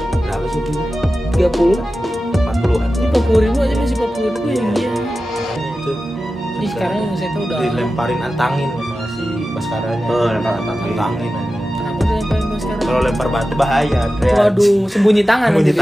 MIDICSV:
0, 0, Header, 1, 8, 480
1, 0, Start_track
1, 0, Key_signature, -6, "minor"
1, 0, Tempo, 402685
1, 873, Time_signature, 4, 2, 24, 8
1, 17145, End_track
2, 0, Start_track
2, 0, Title_t, "Violin section"
2, 0, Program_c, 0, 48
2, 0, Note_on_c, 0, 70, 91
2, 252, Note_off_c, 0, 70, 0
2, 272, Note_on_c, 0, 68, 76
2, 368, Note_off_c, 0, 68, 0
2, 391, Note_on_c, 0, 70, 81
2, 843, Note_off_c, 0, 70, 0
2, 873, Note_on_c, 0, 70, 99
2, 1065, Note_off_c, 0, 70, 0
2, 1111, Note_on_c, 0, 75, 80
2, 1563, Note_off_c, 0, 75, 0
2, 1593, Note_on_c, 0, 71, 78
2, 1784, Note_off_c, 0, 71, 0
2, 1832, Note_on_c, 0, 70, 82
2, 2171, Note_off_c, 0, 70, 0
2, 2190, Note_on_c, 0, 68, 81
2, 2287, Note_off_c, 0, 68, 0
2, 2312, Note_on_c, 0, 70, 91
2, 2763, Note_off_c, 0, 70, 0
2, 2793, Note_on_c, 0, 74, 100
2, 2985, Note_off_c, 0, 74, 0
2, 3033, Note_on_c, 0, 77, 73
2, 3484, Note_off_c, 0, 77, 0
2, 3512, Note_on_c, 0, 74, 88
2, 3704, Note_off_c, 0, 74, 0
2, 3755, Note_on_c, 0, 70, 88
2, 4092, Note_off_c, 0, 70, 0
2, 4114, Note_on_c, 0, 68, 83
2, 4209, Note_off_c, 0, 68, 0
2, 4235, Note_on_c, 0, 70, 84
2, 4685, Note_off_c, 0, 70, 0
2, 4713, Note_on_c, 0, 70, 109
2, 4904, Note_off_c, 0, 70, 0
2, 4952, Note_on_c, 0, 74, 79
2, 5404, Note_off_c, 0, 74, 0
2, 5432, Note_on_c, 0, 71, 79
2, 5624, Note_off_c, 0, 71, 0
2, 5672, Note_on_c, 0, 70, 82
2, 6011, Note_off_c, 0, 70, 0
2, 6032, Note_on_c, 0, 68, 78
2, 6128, Note_off_c, 0, 68, 0
2, 6155, Note_on_c, 0, 70, 88
2, 6605, Note_off_c, 0, 70, 0
2, 6632, Note_on_c, 0, 82, 106
2, 6824, Note_off_c, 0, 82, 0
2, 6871, Note_on_c, 0, 87, 78
2, 7323, Note_off_c, 0, 87, 0
2, 7353, Note_on_c, 0, 83, 87
2, 7545, Note_off_c, 0, 83, 0
2, 7594, Note_on_c, 0, 82, 92
2, 7932, Note_off_c, 0, 82, 0
2, 7953, Note_on_c, 0, 80, 78
2, 8049, Note_off_c, 0, 80, 0
2, 8071, Note_on_c, 0, 82, 86
2, 8523, Note_off_c, 0, 82, 0
2, 8553, Note_on_c, 0, 82, 99
2, 8744, Note_off_c, 0, 82, 0
2, 8791, Note_on_c, 0, 87, 81
2, 9243, Note_off_c, 0, 87, 0
2, 9272, Note_on_c, 0, 83, 82
2, 9464, Note_off_c, 0, 83, 0
2, 9513, Note_on_c, 0, 82, 87
2, 9852, Note_off_c, 0, 82, 0
2, 9872, Note_on_c, 0, 80, 87
2, 9968, Note_off_c, 0, 80, 0
2, 9991, Note_on_c, 0, 82, 92
2, 10443, Note_off_c, 0, 82, 0
2, 10473, Note_on_c, 0, 86, 104
2, 10664, Note_off_c, 0, 86, 0
2, 10710, Note_on_c, 0, 89, 75
2, 11163, Note_off_c, 0, 89, 0
2, 11191, Note_on_c, 0, 86, 89
2, 11383, Note_off_c, 0, 86, 0
2, 11434, Note_on_c, 0, 82, 90
2, 11772, Note_off_c, 0, 82, 0
2, 11792, Note_on_c, 0, 80, 82
2, 11888, Note_off_c, 0, 80, 0
2, 11914, Note_on_c, 0, 82, 83
2, 12365, Note_off_c, 0, 82, 0
2, 12393, Note_on_c, 0, 82, 108
2, 12584, Note_off_c, 0, 82, 0
2, 12633, Note_on_c, 0, 86, 80
2, 13084, Note_off_c, 0, 86, 0
2, 13114, Note_on_c, 0, 83, 82
2, 13305, Note_off_c, 0, 83, 0
2, 13353, Note_on_c, 0, 82, 83
2, 13691, Note_off_c, 0, 82, 0
2, 13713, Note_on_c, 0, 80, 80
2, 13809, Note_off_c, 0, 80, 0
2, 13835, Note_on_c, 0, 82, 89
2, 14285, Note_off_c, 0, 82, 0
2, 14312, Note_on_c, 0, 82, 105
2, 14504, Note_off_c, 0, 82, 0
2, 14553, Note_on_c, 0, 87, 78
2, 15004, Note_off_c, 0, 87, 0
2, 15034, Note_on_c, 0, 83, 89
2, 15225, Note_off_c, 0, 83, 0
2, 15274, Note_on_c, 0, 82, 92
2, 15612, Note_off_c, 0, 82, 0
2, 15632, Note_on_c, 0, 80, 81
2, 15728, Note_off_c, 0, 80, 0
2, 15750, Note_on_c, 0, 82, 88
2, 16202, Note_off_c, 0, 82, 0
2, 16232, Note_on_c, 0, 82, 96
2, 16424, Note_off_c, 0, 82, 0
2, 16472, Note_on_c, 0, 87, 79
2, 16924, Note_off_c, 0, 87, 0
2, 16953, Note_on_c, 0, 83, 79
2, 17144, Note_off_c, 0, 83, 0
2, 17145, End_track
3, 0, Start_track
3, 0, Title_t, "Ambient pad"
3, 0, Program_c, 1, 92
3, 0, Note_on_c, 1, 51, 81
3, 0, Note_on_c, 1, 58, 76
3, 0, Note_on_c, 1, 66, 91
3, 2754, Note_off_c, 1, 66, 0
3, 2755, Note_off_c, 1, 51, 0
3, 2794, Note_on_c, 1, 65, 73
3, 2794, Note_on_c, 1, 74, 94
3, 6585, Note_off_c, 1, 58, 0
3, 6595, Note_off_c, 1, 65, 0
3, 6595, Note_off_c, 1, 74, 0
3, 6633, Note_on_c, 1, 51, 84
3, 6633, Note_on_c, 1, 58, 76
3, 6633, Note_on_c, 1, 66, 91
3, 10435, Note_off_c, 1, 51, 0
3, 10435, Note_off_c, 1, 58, 0
3, 10435, Note_off_c, 1, 66, 0
3, 10473, Note_on_c, 1, 58, 84
3, 10473, Note_on_c, 1, 65, 77
3, 10473, Note_on_c, 1, 74, 94
3, 14274, Note_off_c, 1, 65, 0
3, 14274, Note_off_c, 1, 74, 0
3, 14314, Note_on_c, 1, 51, 84
3, 14315, Note_on_c, 1, 66, 93
3, 17145, Note_off_c, 1, 51, 0
3, 17145, Note_off_c, 1, 58, 0
3, 17145, Note_off_c, 1, 66, 0
3, 17145, End_track
4, 0, Start_track
4, 0, Title_t, "Clean electric guitar"
4, 0, Program_c, 2, 27
4, 6632, Note_on_c, 2, 51, 89
4, 6856, Note_off_c, 2, 51, 0
4, 6870, Note_on_c, 2, 51, 78
4, 7109, Note_on_c, 2, 58, 88
4, 7354, Note_on_c, 2, 54, 94
4, 7815, Note_off_c, 2, 51, 0
4, 7829, Note_on_c, 2, 51, 74
4, 8299, Note_off_c, 2, 58, 0
4, 8314, Note_on_c, 2, 58, 79
4, 8540, Note_off_c, 2, 51, 0
4, 8554, Note_off_c, 2, 54, 0
4, 8555, Note_on_c, 2, 51, 83
4, 8782, Note_off_c, 2, 51, 0
4, 8797, Note_on_c, 2, 51, 82
4, 9019, Note_off_c, 2, 58, 0
4, 9034, Note_on_c, 2, 58, 80
4, 9277, Note_on_c, 2, 54, 90
4, 9732, Note_off_c, 2, 51, 0
4, 9746, Note_on_c, 2, 51, 78
4, 10220, Note_off_c, 2, 58, 0
4, 10234, Note_on_c, 2, 58, 82
4, 10469, Note_on_c, 2, 46, 92
4, 10470, Note_off_c, 2, 51, 0
4, 10473, Note_off_c, 2, 58, 0
4, 10475, Note_off_c, 2, 54, 0
4, 10692, Note_off_c, 2, 46, 0
4, 10707, Note_on_c, 2, 46, 72
4, 10959, Note_on_c, 2, 53, 88
4, 11191, Note_on_c, 2, 50, 89
4, 11657, Note_off_c, 2, 46, 0
4, 11671, Note_on_c, 2, 46, 79
4, 12138, Note_off_c, 2, 53, 0
4, 12152, Note_on_c, 2, 53, 73
4, 12377, Note_off_c, 2, 46, 0
4, 12392, Note_off_c, 2, 50, 0
4, 12392, Note_on_c, 2, 46, 95
4, 12617, Note_off_c, 2, 46, 0
4, 12631, Note_on_c, 2, 46, 81
4, 12857, Note_off_c, 2, 53, 0
4, 12871, Note_on_c, 2, 53, 94
4, 13118, Note_on_c, 2, 50, 90
4, 13577, Note_off_c, 2, 46, 0
4, 13592, Note_on_c, 2, 46, 77
4, 14059, Note_off_c, 2, 53, 0
4, 14073, Note_on_c, 2, 53, 76
4, 14308, Note_off_c, 2, 50, 0
4, 14312, Note_off_c, 2, 46, 0
4, 14313, Note_off_c, 2, 53, 0
4, 14313, Note_on_c, 2, 51, 88
4, 14538, Note_off_c, 2, 51, 0
4, 14552, Note_on_c, 2, 51, 82
4, 14791, Note_on_c, 2, 58, 86
4, 15035, Note_on_c, 2, 54, 96
4, 15495, Note_off_c, 2, 51, 0
4, 15510, Note_on_c, 2, 51, 76
4, 15982, Note_off_c, 2, 58, 0
4, 15996, Note_on_c, 2, 58, 76
4, 16221, Note_off_c, 2, 51, 0
4, 16234, Note_off_c, 2, 54, 0
4, 16236, Note_on_c, 2, 51, 84
4, 16463, Note_off_c, 2, 51, 0
4, 16477, Note_on_c, 2, 51, 79
4, 16697, Note_off_c, 2, 58, 0
4, 16711, Note_on_c, 2, 58, 81
4, 16956, Note_on_c, 2, 54, 94
4, 17145, Note_off_c, 2, 51, 0
4, 17145, Note_off_c, 2, 54, 0
4, 17145, Note_off_c, 2, 58, 0
4, 17145, End_track
5, 0, Start_track
5, 0, Title_t, "Brass ensemble"
5, 0, Program_c, 3, 61
5, 15033, Note_on_c, 3, 34, 86
5, 15033, Note_on_c, 3, 42, 90
5, 15033, Note_on_c, 3, 51, 94
5, 15135, Note_off_c, 3, 34, 0
5, 15135, Note_off_c, 3, 42, 0
5, 15135, Note_off_c, 3, 51, 0
5, 15753, Note_on_c, 3, 34, 105
5, 15753, Note_on_c, 3, 42, 102
5, 15753, Note_on_c, 3, 51, 112
5, 16095, Note_off_c, 3, 34, 0
5, 16095, Note_off_c, 3, 42, 0
5, 16095, Note_off_c, 3, 51, 0
5, 17145, End_track
6, 0, Start_track
6, 0, Title_t, "808-style bass"
6, 0, Program_c, 4, 38
6, 153, Note_on_c, 4, 27, 105
6, 1190, Note_off_c, 4, 27, 0
6, 1232, Note_on_c, 4, 27, 107
6, 1472, Note_on_c, 4, 34, 102
6, 1489, Note_off_c, 4, 27, 0
6, 1586, Note_off_c, 4, 34, 0
6, 1594, Note_on_c, 4, 27, 102
6, 2285, Note_off_c, 4, 27, 0
6, 2792, Note_on_c, 4, 34, 109
6, 3032, Note_on_c, 4, 46, 98
6, 3049, Note_off_c, 4, 34, 0
6, 3146, Note_off_c, 4, 46, 0
6, 3152, Note_on_c, 4, 34, 111
6, 3631, Note_on_c, 4, 38, 103
6, 3649, Note_off_c, 4, 34, 0
6, 3974, Note_off_c, 4, 38, 0
6, 3992, Note_on_c, 4, 34, 107
6, 4713, Note_off_c, 4, 34, 0
6, 14313, Note_on_c, 4, 27, 112
6, 14658, Note_off_c, 4, 27, 0
6, 14673, Note_on_c, 4, 27, 101
6, 15480, Note_off_c, 4, 27, 0
6, 15513, Note_on_c, 4, 27, 103
6, 16550, Note_off_c, 4, 27, 0
6, 16593, Note_on_c, 4, 27, 108
6, 16833, Note_on_c, 4, 34, 100
6, 16851, Note_off_c, 4, 27, 0
6, 16947, Note_off_c, 4, 34, 0
6, 16954, Note_on_c, 4, 27, 102
6, 17145, Note_off_c, 4, 27, 0
6, 17145, End_track
7, 0, Start_track
7, 0, Title_t, "Reverse cymbal"
7, 0, Program_c, 5, 119
7, 5672, Note_on_c, 5, 60, 89
7, 6633, Note_off_c, 5, 60, 0
7, 17145, End_track
8, 0, Start_track
8, 0, Title_t, "Drums"
8, 151, Note_on_c, 9, 42, 81
8, 153, Note_on_c, 9, 36, 80
8, 270, Note_off_c, 9, 42, 0
8, 272, Note_off_c, 9, 36, 0
8, 388, Note_on_c, 9, 42, 87
8, 507, Note_off_c, 9, 42, 0
8, 628, Note_on_c, 9, 42, 76
8, 748, Note_off_c, 9, 42, 0
8, 873, Note_on_c, 9, 42, 86
8, 992, Note_off_c, 9, 42, 0
8, 1109, Note_on_c, 9, 42, 66
8, 1228, Note_off_c, 9, 42, 0
8, 1233, Note_on_c, 9, 36, 98
8, 1352, Note_off_c, 9, 36, 0
8, 1354, Note_on_c, 9, 42, 73
8, 1473, Note_off_c, 9, 42, 0
8, 1593, Note_on_c, 9, 36, 96
8, 1593, Note_on_c, 9, 42, 91
8, 1712, Note_off_c, 9, 42, 0
8, 1713, Note_off_c, 9, 36, 0
8, 1831, Note_on_c, 9, 42, 73
8, 1833, Note_on_c, 9, 38, 111
8, 1951, Note_off_c, 9, 42, 0
8, 1952, Note_off_c, 9, 38, 0
8, 2071, Note_on_c, 9, 42, 83
8, 2190, Note_off_c, 9, 42, 0
8, 2307, Note_on_c, 9, 42, 88
8, 2427, Note_off_c, 9, 42, 0
8, 2433, Note_on_c, 9, 38, 66
8, 2548, Note_on_c, 9, 42, 75
8, 2552, Note_off_c, 9, 38, 0
8, 2667, Note_off_c, 9, 42, 0
8, 2792, Note_on_c, 9, 36, 112
8, 2793, Note_on_c, 9, 42, 86
8, 2912, Note_off_c, 9, 36, 0
8, 2912, Note_off_c, 9, 42, 0
8, 3029, Note_on_c, 9, 42, 67
8, 3148, Note_off_c, 9, 42, 0
8, 3152, Note_on_c, 9, 36, 98
8, 3272, Note_off_c, 9, 36, 0
8, 3273, Note_on_c, 9, 42, 72
8, 3392, Note_off_c, 9, 42, 0
8, 3512, Note_on_c, 9, 42, 90
8, 3631, Note_off_c, 9, 42, 0
8, 3751, Note_on_c, 9, 42, 77
8, 3752, Note_on_c, 9, 38, 113
8, 3870, Note_off_c, 9, 42, 0
8, 3871, Note_off_c, 9, 38, 0
8, 3990, Note_on_c, 9, 42, 79
8, 3992, Note_on_c, 9, 36, 78
8, 4110, Note_off_c, 9, 42, 0
8, 4111, Note_off_c, 9, 36, 0
8, 4228, Note_on_c, 9, 42, 86
8, 4347, Note_off_c, 9, 42, 0
8, 4468, Note_on_c, 9, 42, 73
8, 4588, Note_off_c, 9, 42, 0
8, 4713, Note_on_c, 9, 42, 85
8, 4832, Note_off_c, 9, 42, 0
8, 4948, Note_on_c, 9, 42, 64
8, 5067, Note_off_c, 9, 42, 0
8, 5192, Note_on_c, 9, 37, 63
8, 5193, Note_on_c, 9, 42, 74
8, 5311, Note_off_c, 9, 37, 0
8, 5312, Note_off_c, 9, 42, 0
8, 5432, Note_on_c, 9, 42, 88
8, 5551, Note_off_c, 9, 42, 0
8, 5671, Note_on_c, 9, 42, 77
8, 5672, Note_on_c, 9, 38, 111
8, 5790, Note_off_c, 9, 42, 0
8, 5792, Note_off_c, 9, 38, 0
8, 5911, Note_on_c, 9, 42, 81
8, 6030, Note_off_c, 9, 42, 0
8, 6148, Note_on_c, 9, 42, 87
8, 6267, Note_off_c, 9, 42, 0
8, 6388, Note_on_c, 9, 42, 74
8, 6508, Note_off_c, 9, 42, 0
8, 14313, Note_on_c, 9, 36, 115
8, 14314, Note_on_c, 9, 42, 90
8, 14432, Note_off_c, 9, 36, 0
8, 14433, Note_off_c, 9, 42, 0
8, 14549, Note_on_c, 9, 42, 66
8, 14668, Note_off_c, 9, 42, 0
8, 14673, Note_on_c, 9, 36, 97
8, 14792, Note_off_c, 9, 36, 0
8, 14795, Note_on_c, 9, 42, 70
8, 14914, Note_off_c, 9, 42, 0
8, 15034, Note_on_c, 9, 42, 87
8, 15153, Note_off_c, 9, 42, 0
8, 15272, Note_on_c, 9, 42, 69
8, 15273, Note_on_c, 9, 38, 115
8, 15391, Note_off_c, 9, 42, 0
8, 15392, Note_off_c, 9, 38, 0
8, 15514, Note_on_c, 9, 42, 47
8, 15593, Note_off_c, 9, 42, 0
8, 15593, Note_on_c, 9, 42, 63
8, 15673, Note_off_c, 9, 42, 0
8, 15673, Note_on_c, 9, 42, 79
8, 15748, Note_off_c, 9, 42, 0
8, 15748, Note_on_c, 9, 42, 80
8, 15868, Note_off_c, 9, 42, 0
8, 15988, Note_on_c, 9, 42, 81
8, 16108, Note_off_c, 9, 42, 0
8, 16114, Note_on_c, 9, 37, 90
8, 16233, Note_off_c, 9, 37, 0
8, 16233, Note_on_c, 9, 42, 89
8, 16352, Note_off_c, 9, 42, 0
8, 16469, Note_on_c, 9, 42, 66
8, 16588, Note_off_c, 9, 42, 0
8, 16593, Note_on_c, 9, 36, 101
8, 16712, Note_off_c, 9, 36, 0
8, 16714, Note_on_c, 9, 42, 71
8, 16833, Note_off_c, 9, 42, 0
8, 16953, Note_on_c, 9, 42, 74
8, 16954, Note_on_c, 9, 36, 99
8, 17033, Note_off_c, 9, 42, 0
8, 17033, Note_on_c, 9, 42, 72
8, 17073, Note_off_c, 9, 36, 0
8, 17145, Note_off_c, 9, 42, 0
8, 17145, End_track
0, 0, End_of_file